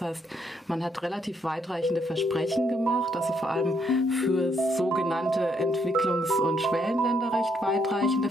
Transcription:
1.82 B4
2.17 G4
2.51 E5
2.86 B5
3.21 E5
3.55 G4
3.89 C4
4.23 G4
4.58 E5
4.91 C6
5.26 E5
5.59 G4
5.95 B4 E6
6.29 G4 B5
6.64 E5 C6
6.98 B5
7.32 E5 A5
7.67 G4 G5
8.01 C4 C6

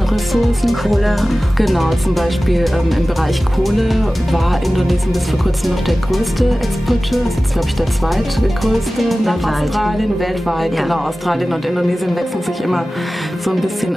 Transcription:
Already playing: D#3 G#3 F4 C5
0.07 low woodblock, shaker
0.18 F1 F3, closed hi-hat, open hi-hat, shaker
0.31 F1 C4, shaker
0.43 G#4, kick, closed hi-hat, low woodblock, shaker
0.56 F4, closed hi-hat, shaker
0.68 F1 G3, closed hi-hat, open hi-hat, shaker
0.81 F1, low woodblock, shaker
0.93 kick, snare, closed hi-hat, open hi-hat, shaker
1.06 F3, snare, shaker
1.18 F1, open hi-hat, low woodblock, shaker
1.31 F1 D#3, shaker
1.42 C3 F3 G3 F4, kick, closed hi-hat, shaker
1.67 C2 C4, closed hi-hat, open hi-hat, low woodblock, shaker
1.80 C2 G3, shaker
1.92 F3, kick, snare, closed hi-hat, shaker
2.05 low woodblock, shaker
2.16 C2 G3, closed hi-hat, open hi-hat, shaker
2.30 C2 F3, shaker
2.42 F3, kick, closed hi-hat, low woodblock, shaker
2.55 low conga, shaker
2.66 C2 G3, snare, closed hi-hat, open hi-hat, shaker
2.79 C2, low woodblock, shaker
2.91 F3, kick, snare, closed hi-hat, shaker
3.04 shaker
3.16 C2, closed hi-hat, open hi-hat, low woodblock, shaker
3.29 C2 F3, closed hi-hat, shaker
3.40 C3 A#4, kick, closed hi-hat, shaker
3.54 C4, open hi-hat, low woodblock
3.66 A#1, closed hi-hat, open hi-hat, shaker
3.78 C2, shaker
3.90 F3, kick, snare, closed hi-hat, low woodblock, shaker
4.03 shaker
4.15 C2 F3, closed hi-hat, open hi-hat, shaker
4.28 C2 C4, low woodblock, shaker
4.40 G4, kick, closed hi-hat, shaker
4.53 F4, closed hi-hat, low conga, shaker
4.65 C2 G3, closed hi-hat, open hi-hat, low woodblock, shaker
4.78 C2 C3, shaker
4.90 kick, snare, closed hi-hat, open hi-hat, shaker
5.02 F3, snare, low woodblock, shaker
5.14 C2, open hi-hat, shaker
5.27 C2 D#3, shaker
5.39 D#3 F3, kick, closed hi-hat, low woodblock, shaker
5.64 D#1 C#4, closed hi-hat, open hi-hat, shaker
5.77 D#1 G3, low woodblock, shaker
5.89 F3, kick, snare, closed hi-hat, shaker
6.02 shaker
6.13 D#1 G3, closed hi-hat, open hi-hat, low woodblock, shaker
6.26 D#1 F3, shaker
6.38 F3, kick, closed hi-hat, shaker
6.51 low conga, low woodblock, shaker
6.63 D#1 G3, closed hi-hat, open hi-hat, shaker
6.76 D#1, shaker
6.88 F3, kick, snare, closed hi-hat, low woodblock, shaker
7.01 shaker
7.13 D#1, closed hi-hat, open hi-hat, shaker
7.25 D#1 F3, closed hi-hat, low woodblock, shaker
7.37 C3 G4, kick, closed hi-hat, shaker
7.50 C4, open hi-hat
7.62 C#2, closed hi-hat, open hi-hat, low woodblock, shaker
7.75 D#1, shaker
7.87 F3, kick, snare, closed hi-hat, shaker
8.00 low woodblock, shaker
8.12 D#1 F3, closed hi-hat, open hi-hat, shaker
8.25 D#1 C#4, shaker
8.37 G4, kick, closed hi-hat, low woodblock, shaker
8.50 F4, closed hi-hat, low conga, shaker
8.61 D#1 G3, snare, closed hi-hat, open hi-hat, shaker
8.74 D#1 G3, snare, closed hi-hat, low woodblock, shaker
8.86 snare, closed hi-hat, open hi-hat, shaker
8.99 C4, snare, shaker
9.11 open hi-hat, low conga, low woodblock, shaker
9.24 F3, shaker
9.36 D#3 F3 G#3 F4 C5, impact
9.61 C4
9.73 G#3
9.85 F3
10.10 G3
10.23 F3
10.35 F3
10.60 G#3
10.85 F3
11.22 F3
11.34 C3
11.47 C4
11.84 F3
12.09 F3
12.21 C4
12.33 G#4
12.46 F4
12.58 G3
12.71 C3
12.96 F3
13.21 D#3
13.33 F3
13.57 C4
13.70 G#3
13.82 F3

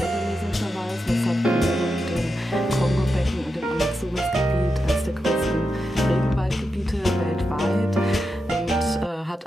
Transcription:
0.00 F2 F5
0.52 G#2, hi-hat pedal, ride
0.89 ride
1.07 A#2, ride
1.44 G#3 C4 C#4 F4
1.61 F2, hi-hat pedal, ride
1.98 ride
2.15 A#1, ride
2.52 G#3 C4 D4 G4
2.70 C2, hi-hat pedal, ride
3.07 ride
3.24 D#2, brush sweep, snare
3.62 A#4
3.79 A#1 D5, snare, hi-hat pedal
4.15 F5, snare
4.33 C2 G4 A#4 D#5, brush sweep, snare
4.88 D2 D5, snare, hi-hat pedal
5.24 G3 A3 C4 D#4 G4 C5, snare
5.42 A1, brush sweep, snare
5.95 C2 G3 A3 C4 D#4, snare, hi-hat pedal
6.32 kick
6.50 D2, brush sweep, snare
6.86 kick
7.04 F#2 F#3 A#3 C4 F4, snare, hi-hat pedal
7.41 kick
7.58 G2 D4 F4 A#4, brush sweep, snare
7.96 G3 A#3 D4 F4 A#4 D5
8.13 F2, snare, hi-hat pedal
8.31 D2
8.49 A#1 F5, snare
8.67 D#2 A#4 D5 G5, brush sweep, snare
8.86 D2
9.04 A#1

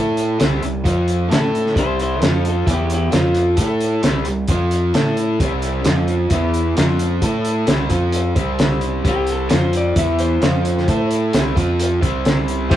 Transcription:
Already playing: A2 A3 E4 A4
0.17 closed hi-hat
0.39 C2 C3 G3 C4, snare, closed hi-hat
0.63 C2 C3 G3, closed hi-hat
0.84 F2 F3 C4 F4, kick, closed hi-hat
1.08 closed hi-hat
1.29 A2 A3 E4 A4, snare, closed hi-hat
1.55 closed hi-hat
1.66 snare
1.74 C2 C3 G3 C4 E4, kick, closed hi-hat
1.79 C5
2.00 E4 C5, closed hi-hat
2.21 F2 F3 C4 F4, snare, closed hi-hat
2.25 F4 A4
2.45 F4, closed hi-hat
2.50 A4
2.66 E2 E3 B3 E4, kick, closed hi-hat
2.73 E4 G4
2.90 closed hi-hat
2.95 E4 G4
3.11 F2 F3 C4 F4, snare, closed hi-hat
3.16 F4
3.35 closed hi-hat
3.57 A2 A3 E4 A4, kick, closed hi-hat
3.81 closed hi-hat
4.03 C2 C3 G3 C4, snare, closed hi-hat
4.25 C2 C3 G3, closed hi-hat
4.48 F2 F3 C4 F4, kick, closed hi-hat
4.71 closed hi-hat
4.94 A2 A3 E4 A4, snare, closed hi-hat
5.17 closed hi-hat
5.40 C2 C3 G3 C4, kick, closed hi-hat
5.62 closed hi-hat
5.84 F2 F3 C4 F4, snare, closed hi-hat
6.08 closed hi-hat
6.30 E2 E3 B3 E4, kick, closed hi-hat
6.54 closed hi-hat
6.77 F2 F3 C4 F4, snare, closed hi-hat
6.99 closed hi-hat
7.22 A2 A3 E4 A4, kick, closed hi-hat
7.45 closed hi-hat
7.67 C2 C3 G3 C4, snare, closed hi-hat
7.89 F2 F3 C4 F4, kick, closed hi-hat
8.12 closed hi-hat
8.35 C2 C3 G3 C4, kick, closed hi-hat
8.59 snare, closed hi-hat
8.81 closed hi-hat
9.05 C2 C3 G3 C4, kick, closed hi-hat
9.09 G4
9.27 closed hi-hat
9.32 A4
9.50 F2 F3 C4 F4, snare, closed hi-hat
9.54 C5
9.73 closed hi-hat
9.77 D5
9.96 E2 E3 B3 E4 E5, kick, closed hi-hat
10.19 C5, closed hi-hat
10.42 F2 F3 C4 F4, snare, closed hi-hat
10.65 closed hi-hat
10.78 snare
10.88 A2 A3 E4 A4, kick, closed hi-hat
11.11 closed hi-hat
11.33 C2 C3 G3 C4, snare, closed hi-hat
11.56 F2 F3 C4 F4, kick, closed hi-hat
11.80 closed hi-hat
12.01 C2 C3 G3 C4, kick, closed hi-hat
12.25 snare, closed hi-hat
12.48 closed hi-hat
12.69 C2 C3 G3 C4 E4 G4 C5 E5, kick, crash

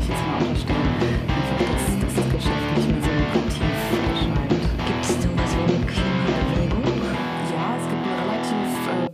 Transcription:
0.10 E1 E2 B2 E3, crash
0.27 E1
0.39 E1 E2 B2, snare, crash
0.55 E1, kick
0.69 B1 E2 B2 E3, kick, crash
0.85 G#1, kick
0.99 E1 E2 B2, snare, crash
1.14 kick
1.29 C2 C3 G3 C4, kick, crash
1.42 C2
1.57 C2 C3 G3 C4, snare, crash
1.73 C2, kick
1.86 C2 C3 G3, kick, crash
2.02 C2, kick
2.16 C2 C3 G3, snare, crash
2.31 C2, kick
2.45 D2 D3 A3 D4, kick, crash
2.60 D2
2.75 D2 D3 A3, snare, crash
2.90 D2, kick
3.03 A1 D3 A3 D4, kick, crash
3.19 F#2, kick
3.32 D2 D3 A3, snare, crash
3.48 kick
3.61 A1 A2 E3 A3, kick, crash
3.76 A1
3.90 A1 A2 E3 A3, snare, crash
4.06 A1, kick
4.20 A1 A2 E3, kick, crash
4.35 A1, kick
4.49 D2 A2 E3, snare, crash
4.64 E1, kick
4.79 E1 E2 B2 E3, crash
4.94 E1
5.08 E1 E2 B2, snare, crash
5.24 E1, kick
5.37 B1 E2 B2 E3, kick, crash
5.53 G#1, kick
5.67 E1 E2 B2, snare, crash
5.83 kick
5.97 C2 C3 G3 C4, kick, crash
6.12 C2
6.25 C2 C3 G3 C4, snare, crash
6.41 C2, kick
6.54 C2 C3 G3, kick, crash
6.71 C2, kick
6.84 C2 C3 G3, snare, crash
6.99 C2, snare
7.13 E2 B2 E3
7.59 E2 B2 E3
8.02 E2 B2 E3
8.31 E2 B2 E3
8.74 E2 B2 E3

